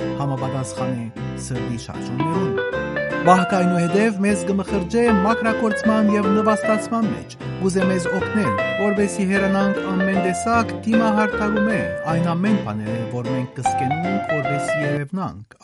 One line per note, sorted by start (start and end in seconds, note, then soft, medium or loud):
0.00 0.22 C2 medium
0.00 0.11 C3 medium
0.00 0.11 E3 medium
0.00 0.11 G3 medium
0.00 0.11 C4 medium
0.00 0.73 E4 medium
0.00 0.11 E4 medium
0.00 0.11 A4 medium
0.00 0.72 C5 medium
0.37 1.01 G1 medium
0.37 0.59 C3 medium
0.37 0.59 E3 medium
0.37 0.59 G3 medium
0.37 0.60 C4 medium
0.37 0.59 E4 medium
0.37 0.60 A4 medium
0.76 0.88 C3 medium
0.76 0.88 E3 medium
0.76 0.88 G3 medium
0.76 0.88 C4 medium
0.76 0.89 E4 medium
0.76 0.89 A4 medium
1.16 1.79 C2 medium
1.16 1.38 C3 medium
1.16 1.38 G3 medium
1.16 1.38 B3 medium
1.16 1.38 E4 medium
1.16 1.38 G4 medium
1.55 1.67 C3 medium
1.55 1.67 G3 medium
1.55 1.67 B3 medium
1.55 1.67 E4 medium
1.55 1.67 G4 medium
1.94 2.56 G2 medium
1.94 2.16 C3 medium
1.94 2.16 G3 medium
1.94 2.16 B3 medium
1.94 2.16 E4 medium
1.94 2.16 G4 medium
2.20 2.33 E4 medium
2.33 2.45 C3 medium
2.33 2.45 G3 medium
2.33 2.45 B3 medium
2.33 2.45 E4 medium
2.33 2.58 G4 medium
2.33 2.45 G4 medium
2.58 2.72 B4 medium
2.71 3.34 D2 medium
2.71 2.94 D3 medium
2.71 2.94 F3 medium
2.71 2.94 C4 medium
2.71 2.94 D4 medium
2.71 2.95 A4 medium
2.71 2.97 C5 medium
2.96 3.11 D5 loud
3.10 3.22 D3 medium
3.10 3.22 F3 medium
3.10 3.23 C4 medium
3.10 3.22 D4 medium
3.10 3.23 A4 medium
3.10 3.25 C5 medium
3.25 3.38 B4 medium
3.38 3.94 F5 medium
3.49 4.12 A1 medium
3.49 3.72 D3 medium
3.49 3.72 F3 medium
3.49 3.72 C4 medium
3.49 3.72 D4 medium
3.49 3.72 A4 medium
3.88 4.00 D3 medium
3.88 4.01 F3 medium
3.88 4.01 C4 medium
3.88 4.01 D4 medium
3.88 4.01 A4 medium
4.28 4.59 F2 loud
4.28 4.50 F3 medium
4.28 4.50 C4 medium
4.28 4.50 E4 medium
4.28 4.51 A4 medium
4.67 5.00 D2 medium
4.67 4.79 F3 medium
4.67 4.79 C4 medium
4.67 4.79 E4 medium
4.67 4.79 A4 medium
5.06 5.40 E2 medium
5.06 5.29 F3 medium
5.06 5.29 C4 medium
5.06 5.29 E4 medium
5.06 5.29 A4 medium
5.06 5.30 A4 medium
5.30 5.45 B4 medium
5.45 5.79 F2 medium
5.45 5.57 F3 medium
5.45 5.57 C4 medium
5.45 5.58 E4 medium
5.45 5.58 A4 medium
5.45 5.70 C5 medium
5.71 5.83 C#5 medium
5.84 6.47 G2 medium
5.84 6.06 D3 medium
5.84 6.06 F3 medium
5.84 6.07 B3 medium
5.84 6.07 D4 medium
5.84 6.07 G4 medium
5.84 6.08 D5 medium
6.09 6.23 F4 medium
6.22 6.35 D3 medium
6.22 6.35 F3 medium
6.22 6.35 B3 medium
6.22 6.35 D4 medium
6.22 6.35 G4 medium
6.22 6.48 A4 medium
6.49 6.62 D5 medium
6.62 6.96 A1 medium
6.62 6.84 D3 medium
6.62 6.84 F3 medium
6.62 6.85 B3 medium
6.62 6.85 D4 medium
6.62 6.84 G4 medium
6.62 6.79 E5 medium
7.02 7.35 B1 medium
7.02 7.13 D3 medium
7.02 7.13 F3 medium
7.02 7.14 B3 medium
7.02 7.14 D4 medium
7.02 7.14 G4 medium
7.40 8.03 C2 medium
7.40 7.62 C3 medium
7.40 7.62 G3 medium
7.40 7.62 B3 medium
7.40 7.63 E4 medium
7.40 7.63 G4 medium
7.81 7.92 C3 medium
7.81 7.92 G3 medium
7.81 7.92 B3 medium
7.81 7.92 E4 medium
7.81 7.92 G4 medium
7.81 8.05 C5 medium
8.05 8.19 B4 medium
8.18 8.81 G2 medium
8.18 8.40 C3 medium
8.18 8.40 G3 medium
8.18 8.40 B3 medium
8.18 8.41 E4 medium
8.18 8.41 G4 medium
8.18 8.44 A#4 medium
8.45 8.58 C5 medium
8.58 8.69 C3 medium
8.58 8.69 G3 medium
8.58 8.69 B3 medium
8.58 8.70 E4 medium
8.58 8.70 G4 medium
8.58 8.94 E5 medium
8.96 9.28 F2 medium
8.96 9.18 F3 medium
8.96 9.18 C4 medium
8.96 9.18 D4 medium
8.96 9.18 A4 medium
9.35 9.68 D2 medium
9.35 9.47 F3 medium
9.35 9.47 C4 medium
9.35 9.47 D4 medium
9.35 9.47 A4 medium
9.35 9.60 D5 medium
9.61 9.74 C5 medium
9.74 10.08 E2 medium
9.74 9.96 F3 medium
9.74 9.96 C4 medium
9.74 9.96 D4 medium
9.74 9.96 A4 medium
9.74 10.00 A#4 medium
10.00 10.14 D5 medium
10.13 10.47 F2 medium
10.13 10.25 F3 medium
10.13 10.25 C4 medium
10.13 10.25 D4 medium
10.13 10.25 A4 medium
10.13 10.51 F5 medium
10.52 11.15 G2 loud
10.52 10.74 D3 medium
10.52 10.74 F3 medium
10.52 10.74 B3 medium
10.52 10.75 D4 medium
10.52 10.75 G4 medium
10.92 11.03 D3 medium
10.92 11.03 F3 medium
10.92 11.03 B3 medium
10.92 11.03 D4 medium
10.92 11.04 G4 medium
10.92 11.17 C5 medium
11.17 11.31 B4 medium
11.31 11.93 D2 medium
11.31 11.53 D3 medium
11.31 11.53 F3 medium
11.31 11.53 B3 medium
11.31 11.53 D4 medium
11.31 11.53 G4 medium
11.31 11.56 A#4 medium
11.56 11.70 C5 medium
11.69 11.81 D3 medium
11.69 11.81 F3 medium
11.69 11.81 B3 medium
11.69 11.81 D4 medium
11.69 11.81 G4 medium
11.69 12.09 D5 medium
12.08 12.71 C2 medium
12.08 12.30 C3 medium
12.08 12.30 E3 medium
12.08 12.30 G3 medium
12.08 12.30 C4 medium
12.08 12.31 E4 medium
12.08 12.30 A4 medium
12.46 12.58 C3 medium
12.46 12.59 E3 medium
12.46 12.58 G3 medium
12.46 12.58 C4 medium
12.46 12.59 E4 medium
12.46 12.59 A4 medium
12.86 13.49 G1 medium
12.86 13.08 C3 medium
12.86 13.08 E3 medium
12.86 13.08 G3 medium
12.86 13.08 C4 medium
12.86 13.08 E4 medium
12.86 13.08 A4 medium
13.24 13.37 C3 medium
13.24 13.37 E3 medium
13.24 13.37 G3 medium
13.24 13.37 C4 medium
13.24 13.37 E4 medium
13.24 13.37 A4 medium
13.64 13.96 G1 loud
13.64 13.86 C3 medium
13.64 13.86 F3 medium
13.64 13.86 C4 medium
13.64 13.87 D4 medium
13.64 13.86 G4 medium
13.64 13.89 G5 medium
13.91 14.04 F#5 medium
14.03 14.37 G1 medium
14.03 14.15 C3 medium
14.03 14.15 F3 medium
14.03 14.15 C4 medium
14.03 14.16 D4 medium
14.03 14.16 G4 medium
14.03 14.28 F5 medium
14.29 14.43 E5 medium
14.42 14.76 A1 medium
14.42 14.64 C3 medium
14.42 14.65 F3 medium
14.42 14.65 C4 medium
14.42 14.65 D4 medium
14.42 14.65 G4 medium
14.42 14.68 F5 loud
14.68 14.82 E5 medium
14.81 14.97 B1 medium
14.81 14.93 C3 medium
14.81 14.93 F3 medium
14.81 14.94 C4 medium
14.81 14.93 D4 medium
14.81 14.94 G4 medium
14.81 14.97 D5 medium